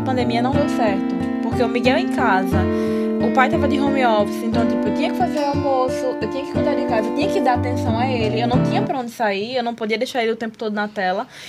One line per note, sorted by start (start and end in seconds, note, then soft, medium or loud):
0.00 0.19 A2 medium
0.00 0.49 B3 medium
0.00 0.48 D4 medium
0.00 0.49 F4 medium
0.20 0.52 B2 medium
0.53 1.13 C3 medium
0.53 2.50 A#3 medium
0.53 1.19 C4 medium
0.53 0.86 E4 medium
0.87 1.52 E4 medium
1.20 1.84 C4 medium
1.52 2.12 C3 medium
1.52 2.18 G4 medium
1.85 2.48 C4 medium
2.19 2.48 G4 medium
2.52 3.12 F2 medium
2.52 4.49 A3 medium
2.52 3.19 D#4 medium
2.52 2.86 F4 medium
2.87 3.52 F4 medium
3.20 3.85 D#4 medium
3.52 4.13 F2 medium
3.52 4.18 F4 medium
3.86 4.49 D#4 medium
4.20 4.49 F4 medium
4.52 5.13 G2 medium
4.52 5.19 B3 medium
4.52 5.20 D4 medium
4.52 4.86 F4 medium
4.86 5.53 E4 medium
5.20 5.37 B3 medium
5.37 5.87 D4 medium
5.53 6.13 G2 medium
5.53 6.20 F4 medium
5.88 6.54 D4 medium
6.21 6.54 F4 medium
6.54 7.14 G2 medium
6.54 8.50 B3 medium
6.54 7.21 D4 medium
6.54 6.88 F4 medium
6.89 8.50 F4 medium
7.22 8.50 D4 medium
7.55 7.87 G2 medium
7.87 8.19 A2 medium
8.20 8.52 B2 medium
8.53 8.83 C3 medium
8.53 8.83 E3 medium
8.53 8.84 A3 medium
8.53 8.84 D4 medium
8.53 8.84 E4 medium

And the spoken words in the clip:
pandemia, não deu certo. Porque o Miguel em casa, o pai tava de home office, então, tipo, eu tinha que fazer almoço, eu tinha que cuidar de casa, eu tinha que dar atenção a ele, eu não tinha pra onde sair, eu não podia deixar ele o tempo todo na tela.